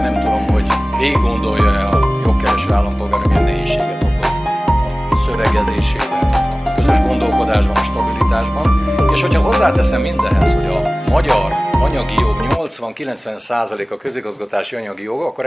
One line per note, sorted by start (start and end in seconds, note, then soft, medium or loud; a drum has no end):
0.00 0.46 C2 loud
0.00 3.32 D#3 medium
0.00 3.31 C4 medium
0.00 3.32 C4 medium
0.00 3.29 D4 medium
0.00 3.34 D#4 medium
0.00 1.57 G4 medium
0.00 3.32 D5 medium
0.00 0.14 G5 loud
0.05 closed hi-hat medium
0.16 0.24 F5 medium
0.26 0.68 G5 medium
0.26 closed hi-hat loud
0.49 1.12 C2 loud
0.49 kick medium
0.49 closed hi-hat medium
0.70 0.88 C6 medium
0.70 clap loud
0.70 closed hi-hat medium
0.93 1.11 A#5 medium
1.15 1.57 C2 loud
1.15 1.56 C6 medium
1.15 kick loud
1.15 closed hi-hat medium
1.27 closed hi-hat medium
1.37 closed hi-hat medium
1.59 1.91 C2 loud
1.59 3.34 F4 medium
1.59 1.91 D6 loud
1.59 kick loud
1.59 closed hi-hat medium
1.92 2.24 C3 loud
1.92 2.01 D6 medium
1.92 kick loud
2.03 2.44 C6 medium
2.03 closed hi-hat loud
2.25 2.60 C2 loud
2.25 kick loud
2.25 closed hi-hat medium
2.47 3.09 D6 medium
2.47 clap loud
2.47 closed hi-hat medium
2.59 2.69 G2 loud
2.69 3.23 C2 loud
2.69 kick loud
2.69 closed hi-hat medium
2.91 closed hi-hat medium
2.99 closed hi-hat medium
3.06 closed hi-hat medium
3.13 3.31 C6 medium
3.13 open hi-hat medium
3.25 3.35 C2 loud
3.25 kick medium
3.31 6.82 D#3 medium
3.35 3.78 F1 loud
3.35 6.85 F3 medium
3.35 6.84 G#3 medium
3.35 10.37 C4 medium
3.35 6.85 G#4 medium
3.35 5.10 D#5 medium
3.35 3.67 F5 loud
3.35 kick loud
3.35 closed hi-hat medium
3.40 6.87 F4 medium
3.58 closed hi-hat medium
3.70 3.78 D#5 medium
3.79 4.21 F5 medium
3.79 closed hi-hat loud
4.02 4.37 F1 loud
4.02 kick medium
4.02 closed hi-hat medium
4.24 4.42 A#5 medium
4.24 clap loud
4.24 closed hi-hat medium
4.35 4.45 G#1 loud
4.46 4.64 G#5 medium
4.68 5.10 F1 loud
4.68 5.09 A#5 medium
4.68 kick loud
4.68 closed hi-hat medium
4.79 closed hi-hat medium
4.90 closed hi-hat medium
5.12 5.44 F1 loud
5.12 6.87 D5 medium
5.12 5.44 C6 medium
5.12 kick loud
5.12 closed hi-hat medium
5.34 cross-stick medium
5.46 5.77 C2 loud
5.46 5.54 C6 medium
5.46 kick loud
5.46 clap medium
5.56 6.09 A#5 medium
5.56 closed hi-hat loud
5.68 cross-stick loud
5.78 5.99 F1 loud
5.78 kick loud
5.78 closed hi-hat medium
5.86 closed hi-hat medium
5.93 closed hi-hat soft
6.00 clap loud
6.00 closed hi-hat medium
6.11 6.30 G#5 medium
6.22 6.76 F1 loud
6.22 kick loud
6.22 closed hi-hat medium
6.30 closed hi-hat medium
6.34 6.64 G5 medium
6.34 clap medium
6.34 closed hi-hat soft
6.44 closed hi-hat medium
6.52 closed hi-hat medium
6.59 closed hi-hat medium
6.66 6.84 F5 medium
6.66 open hi-hat medium
6.78 6.88 F1 loud
6.78 kick loud
6.84 10.35 D4 medium
6.88 7.52 C2 loud
6.88 10.38 D#3 medium
6.88 10.37 C4 medium
6.88 8.63 G4 medium
6.88 10.38 D5 medium
6.88 7.20 G5 loud
6.88 kick loud
6.88 closed hi-hat medium
6.93 10.39 D#4 medium
7.11 closed hi-hat medium
7.22 7.30 F5 medium
7.32 7.74 G5 medium
7.32 closed hi-hat medium
7.55 8.18 C2 loud
7.55 kick loud
7.55 closed hi-hat medium
7.76 7.94 C6 medium
7.76 clap loud
7.76 closed hi-hat medium
7.99 8.17 A#5 medium
8.21 8.63 C2 loud
8.21 8.62 C6 medium
8.21 kick loud
8.21 closed hi-hat medium
8.32 closed hi-hat medium
8.43 closed hi-hat medium
8.65 8.97 C2 loud
8.65 10.40 F4 medium
8.65 8.97 D6 loud
8.65 kick loud
8.65 closed hi-hat medium
8.87 9.49 D5 loud
8.98 9.30 C3 loud
8.98 9.07 D6 medium
8.98 kick loud
9.09 9.50 C6 medium
9.09 closed hi-hat loud
9.31 9.66 C2 loud
9.31 kick loud
9.31 closed hi-hat medium
9.53 10.37 C5 medium
9.53 10.15 D6 medium
9.53 clap loud
9.53 closed hi-hat medium
9.65 9.75 G2 loud
9.75 10.29 C2 loud
9.75 kick loud
9.75 closed hi-hat medium
9.97 closed hi-hat medium
10.04 closed hi-hat medium
10.12 closed hi-hat medium
10.19 10.37 C6 medium
10.19 open hi-hat medium
10.31 10.41 C2 loud
10.31 kick loud
10.37 12.59 D#3 medium
10.41 10.84 F1 loud
10.41 12.59 F3 medium
10.41 12.59 G#3 medium
10.41 12.59 C4 medium
10.41 12.59 G#4 medium
10.41 12.59 D#5 medium
10.41 10.73 F5 loud
10.41 kick loud
10.41 closed hi-hat medium
10.46 12.59 F4 medium
10.63 closed hi-hat medium
10.75 10.84 D#5 medium
10.85 11.27 F5 medium
10.85 closed hi-hat loud
11.07 11.43 F1 loud
11.07 kick loud
11.07 closed hi-hat medium
11.30 11.48 A#5 medium
11.30 clap loud
11.30 closed hi-hat medium
11.41 11.51 G#1 loud
11.51 11.70 G#5 medium
11.73 12.16 F1 loud
11.73 12.15 A#5 medium
11.73 kick loud
11.73 closed hi-hat medium
11.85 closed hi-hat medium
11.96 closed hi-hat medium
12.18 12.50 F1 loud
12.18 12.50 C6 loud
12.18 kick loud
12.18 closed hi-hat medium
12.40 12.59 G5 medium
12.40 cross-stick medium
12.52 12.59 C2 loud
12.52 12.59 C6 medium
12.52 kick loud
12.52 clap medium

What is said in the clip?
nem tudom, hogy végig gondolja-e a jogkereső állampolgár, hogy milyen nehézséget okoz a szövegezésében, a közös gondolkodásban, a stabilitásban. És hogyha hozzáteszem mindehez, hogy a magyar anyagi jog 80-90% a közigazgatási anyagi jog, akkor